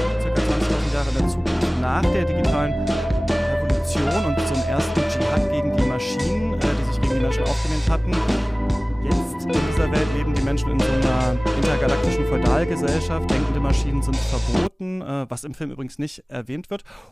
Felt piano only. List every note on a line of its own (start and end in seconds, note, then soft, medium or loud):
0.00 1.19 F3 medium
0.00 1.21 C4 medium
0.00 2.48 E4 medium
1.19 1.47 F3 medium
1.19 1.48 C4 medium
1.23 1.49 F4 medium
2.02 2.41 F3 medium
2.02 2.42 C4 medium
2.06 2.43 D4 medium
2.42 5.31 G3 medium
2.46 5.33 B3 medium
2.50 5.36 D4 medium
5.36 5.54 G3 medium
5.36 5.55 B3 medium
5.41 5.56 D4 medium
5.78 5.96 G3 medium
5.78 5.97 B3 medium
5.82 5.98 D4 medium
8.28 9.07 G3 medium
8.28 9.09 B3 medium
8.32 9.10 D4 medium
9.09 11.98 F3 medium
9.13 12.00 C4 medium
9.17 12.02 E4 medium
12.03 12.21 F3 medium
12.03 12.22 C4 medium
12.03 12.23 E4 medium
12.45 12.63 F3 medium
12.45 12.64 C4 medium
12.45 12.65 E4 loud
14.54 14.67 F3 medium
14.54 14.67 C4 medium
14.58 14.67 F4 medium